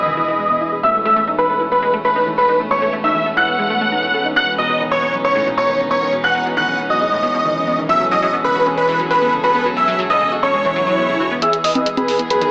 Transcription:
Already playing: analog synth bass E1, string section E3 E4 G#4 B4, supersaw synth D#5, grand piano D#6
0.06 synth pluck D#3
0.17 synth pluck E3
0.28 synth pluck E3
0.39 synth pluck G#3
0.50 synth pluck B2
0.61 synth pluck E4
0.72 synth pluck G#3
0.83 analog synth bass E1, string section A3 B3 C#4, synth pluck A3, supersaw synth E5, grand piano E6
0.94 synth pluck A3
1.05 synth pluck A3, supersaw synth E5, grand piano E6
1.16 synth pluck A3
1.28 synth pluck D#4
1.38 synth pluck E3, supersaw synth B4, grand piano B5
1.50 synth pluck A4
1.61 synth pluck E4
1.72 synth pluck B3, supersaw synth B4, grand piano B5
1.83 synth pluck G#3
1.94 synth pluck A3
2.05 synth pluck A3, supersaw synth B4, grand piano B5
2.16 synth pluck D#4
2.27 synth pluck E3
2.38 synth pluck A4, supersaw synth B4, grand piano B5
2.49 synth pluck D#4
2.60 synth pluck A3
2.71 synth pluck A3, supersaw synth C#5, grand piano C#6
2.82 synth pluck A3
2.93 synth pluck A3
3.04 synth pluck D#4, supersaw synth E5, grand piano E6
3.15 synth pluck E3
3.26 synth pluck A4
3.37 synth pluck E4, supersaw synth F#5, grand piano F#6
3.48 synth pluck B3
3.59 synth pluck G#3
3.70 synth pluck A3
3.81 synth pluck A3
3.92 synth pluck D#4
4.03 synth pluck E3
4.14 synth pluck A4
4.25 synth pluck D#4
4.36 analog synth bass E1, synth pluck B2, string section E3 D#4, supersaw synth F#5, grand piano F#6
4.47 synth pluck B2
4.58 synth pluck B2, supersaw synth D#5, grand piano D#6
4.69 synth pluck B2
4.80 synth pluck D#3
4.91 synth pluck F#2, supersaw synth C#5, grand piano C#6
5.03 synth pluck B3
5.14 synth pluck F#3
5.25 synth pluck C#3, supersaw synth C#5, grand piano C#6
5.36 synth pluck A2
5.47 synth pluck B2
5.58 synth pluck B2, supersaw synth C#5, grand piano C#6
5.69 synth pluck D#3
5.80 synth pluck F#2
5.91 synth pluck B3, supersaw synth C#5, grand piano C#6
6.02 synth pluck D#3
6.13 synth pluck B2
6.24 synth pluck B2, supersaw synth F#5, grand piano F#6
6.35 synth pluck B2
6.46 synth pluck B2
6.57 synth pluck D#3, supersaw synth F#5, grand piano F#6
6.68 synth pluck F#2
6.79 synth pluck B3
6.90 synth pluck F#3, supersaw synth D#5, grand piano D#6
7.01 synth pluck C#3
7.12 synth pluck A2
7.23 synth pluck B2
7.34 synth pluck B2
7.45 synth pluck D#3
7.56 synth pluck F#2
7.67 synth pluck B3
7.78 synth pluck D#3
7.89 analog synth bass E1, synth pluck F#3, string section G#4 A4, supersaw synth E5, grand piano E6
8.00 synth pluck F#3
8.11 synth pluck F#3, supersaw synth D#5, grand piano D#6
8.22 synth pluck F#3
8.33 synth pluck B3
8.44 synth pluck C#3, supersaw synth B4, grand piano B5
8.55 synth pluck F#4
8.66 synth pluck C#4
8.77 synth pluck G#3, supersaw synth B4, grand piano B5
8.89 synth pluck E3
9.00 synth pluck F#3
9.11 synth pluck F#3, supersaw synth B4, grand piano B5
9.22 synth pluck B3
9.33 synth pluck C#3
9.44 synth pluck F#4, supersaw synth B4, grand piano B5
9.55 synth pluck B3
9.66 synth pluck F#3
9.77 synth pluck F#3, supersaw synth E5, grand piano E6
9.88 synth pluck F#3
9.99 synth pluck F#3
10.10 synth pluck B3, supersaw synth D#5, grand piano D#6
10.21 synth pluck C#3
10.32 synth pluck F#4
10.43 synth pluck C#4, supersaw synth C#5, grand piano C#6
10.54 synth pluck G#3, swell
10.65 synth pluck E3
10.76 synth pluck F#3
10.87 synth pluck F#3
10.98 synth pluck B3
11.09 synth pluck C#3
11.20 synth pluck F#4
11.31 synth pluck B3
11.42 string section E2 E3 B3 G#4, synth pluck E3, supersaw synth G#4 E5, grand piano E6, closed hi-hat, riser
11.53 synth pluck E3, closed hi-hat
11.64 synth pluck E3, supersaw synth B4 D#5, grand piano D#6, open hi-hat
11.75 synth pluck E3, closed hi-hat, high conga
11.86 synth pluck G#3, closed hi-hat
11.97 synth pluck B2, supersaw synth G#4 B4, grand piano B5, closed hi-hat, high conga
12.08 synth pluck E4, open hi-hat
12.19 synth pluck B3, closed hi-hat
12.30 synth pluck F#3, supersaw synth G#4 B4, grand piano B5, closed hi-hat
12.41 synth pluck D#3, closed hi-hat

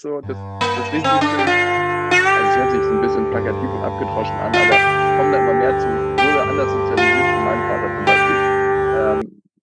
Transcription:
0.23 tanpura G2
0.61 sitar A#3
1.01 tanpura D3, sitar C4
1.21 sitar D4
1.39 sitar G4
1.47 sitar F4
1.77 tanpura D3
2.11 sitar F#4
2.29 sitar G4
2.54 tanpura D2
3.32 tanpura G2
4.11 tanpura D3
4.54 sitar F4
4.72 sitar G4
4.87 tanpura D3
5.65 tanpura D2
6.18 sitar G4
6.43 tanpura G2
6.97 sitar F4
7.20 tanpura D3
7.96 tanpura D3
8.07 sitar G4
8.75 tanpura D2

